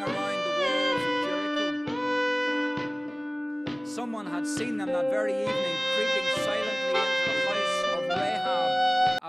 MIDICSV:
0, 0, Header, 1, 4, 480
1, 0, Start_track
1, 0, Tempo, 600000
1, 774, Time_signature, 12, 3, 24, 8
1, 7347, End_track
2, 0, Start_track
2, 0, Title_t, "Harmonica"
2, 0, Program_c, 0, 22
2, 33, Note_on_c, 0, 74, 90
2, 529, Note_off_c, 0, 74, 0
2, 529, Note_on_c, 0, 72, 90
2, 753, Note_on_c, 0, 71, 80
2, 765, Note_off_c, 0, 72, 0
2, 993, Note_on_c, 0, 74, 68
2, 1005, Note_off_c, 0, 71, 0
2, 1242, Note_off_c, 0, 74, 0
2, 1246, Note_on_c, 0, 74, 73
2, 1356, Note_off_c, 0, 74, 0
2, 1495, Note_on_c, 0, 71, 81
2, 2423, Note_off_c, 0, 71, 0
2, 4374, Note_on_c, 0, 72, 81
2, 5083, Note_on_c, 0, 74, 80
2, 5095, Note_off_c, 0, 72, 0
2, 5315, Note_on_c, 0, 72, 74
2, 5327, Note_off_c, 0, 74, 0
2, 5547, Note_off_c, 0, 72, 0
2, 5552, Note_on_c, 0, 67, 57
2, 5552, Note_on_c, 0, 69, 57
2, 5552, Note_on_c, 0, 72, 81
2, 5611, Note_off_c, 0, 67, 0
2, 5622, Note_off_c, 0, 69, 0
2, 6023, Note_on_c, 0, 74, 93
2, 6035, Note_off_c, 0, 72, 0
2, 6264, Note_off_c, 0, 74, 0
2, 6268, Note_on_c, 0, 74, 81
2, 6356, Note_off_c, 0, 74, 0
2, 6482, Note_on_c, 0, 77, 68
2, 6521, Note_on_c, 0, 78, 104
2, 6533, Note_off_c, 0, 77, 0
2, 7347, Note_off_c, 0, 78, 0
2, 7347, End_track
3, 0, Start_track
3, 0, Title_t, "Steel-string acoustic guitar"
3, 0, Program_c, 1, 25
3, 0, Note_on_c, 1, 62, 49
3, 52, Note_on_c, 1, 50, 62
3, 60, Note_on_c, 1, 59, 53
3, 485, Note_off_c, 1, 50, 0
3, 540, Note_off_c, 1, 62, 0
3, 543, Note_on_c, 1, 62, 51
3, 748, Note_off_c, 1, 59, 0
3, 763, Note_on_c, 1, 43, 72
3, 997, Note_off_c, 1, 62, 0
3, 1000, Note_on_c, 1, 62, 53
3, 1201, Note_off_c, 1, 43, 0
3, 1488, Note_on_c, 1, 50, 57
3, 1496, Note_on_c, 1, 59, 53
3, 1924, Note_off_c, 1, 50, 0
3, 1975, Note_off_c, 1, 62, 0
3, 1979, Note_on_c, 1, 62, 51
3, 2225, Note_on_c, 1, 43, 69
3, 2460, Note_off_c, 1, 62, 0
3, 2463, Note_on_c, 1, 62, 50
3, 2652, Note_off_c, 1, 43, 0
3, 2922, Note_off_c, 1, 59, 0
3, 2927, Note_on_c, 1, 50, 62
3, 2932, Note_on_c, 1, 59, 60
3, 3363, Note_off_c, 1, 50, 0
3, 3406, Note_off_c, 1, 62, 0
3, 3410, Note_on_c, 1, 62, 57
3, 3625, Note_off_c, 1, 59, 0
3, 3652, Note_on_c, 1, 38, 74
3, 3892, Note_off_c, 1, 62, 0
3, 3896, Note_on_c, 1, 60, 54
3, 4086, Note_off_c, 1, 38, 0
3, 4377, Note_on_c, 1, 50, 64
3, 4377, Note_on_c, 1, 54, 56
3, 4808, Note_off_c, 1, 50, 0
3, 4860, Note_off_c, 1, 60, 0
3, 4863, Note_on_c, 1, 60, 59
3, 5086, Note_on_c, 1, 38, 70
3, 5322, Note_off_c, 1, 60, 0
3, 5332, Note_on_c, 1, 60, 54
3, 5521, Note_off_c, 1, 38, 0
3, 5813, Note_off_c, 1, 54, 0
3, 5818, Note_on_c, 1, 50, 61
3, 5824, Note_on_c, 1, 54, 61
3, 6246, Note_off_c, 1, 50, 0
3, 6281, Note_off_c, 1, 60, 0
3, 6290, Note_on_c, 1, 60, 54
3, 6502, Note_off_c, 1, 60, 0
3, 6511, Note_on_c, 1, 38, 77
3, 6761, Note_on_c, 1, 60, 54
3, 6952, Note_off_c, 1, 38, 0
3, 7235, Note_off_c, 1, 54, 0
3, 7240, Note_on_c, 1, 50, 53
3, 7244, Note_on_c, 1, 54, 54
3, 7347, Note_off_c, 1, 50, 0
3, 7347, Note_off_c, 1, 54, 0
3, 7347, Note_off_c, 1, 60, 0
3, 7347, End_track
4, 0, Start_track
4, 0, Title_t, "Drums"
4, 57, Note_on_c, 9, 36, 61
4, 137, Note_off_c, 9, 36, 0
4, 780, Note_on_c, 9, 36, 69
4, 860, Note_off_c, 9, 36, 0
4, 1500, Note_on_c, 9, 36, 59
4, 1580, Note_off_c, 9, 36, 0
4, 2217, Note_on_c, 9, 36, 67
4, 2297, Note_off_c, 9, 36, 0
4, 2936, Note_on_c, 9, 36, 64
4, 3016, Note_off_c, 9, 36, 0
4, 3657, Note_on_c, 9, 36, 67
4, 3737, Note_off_c, 9, 36, 0
4, 4375, Note_on_c, 9, 36, 59
4, 4455, Note_off_c, 9, 36, 0
4, 5095, Note_on_c, 9, 36, 63
4, 5175, Note_off_c, 9, 36, 0
4, 5813, Note_on_c, 9, 36, 59
4, 5893, Note_off_c, 9, 36, 0
4, 6531, Note_on_c, 9, 36, 67
4, 6611, Note_off_c, 9, 36, 0
4, 7252, Note_on_c, 9, 36, 57
4, 7332, Note_off_c, 9, 36, 0
4, 7347, End_track
0, 0, End_of_file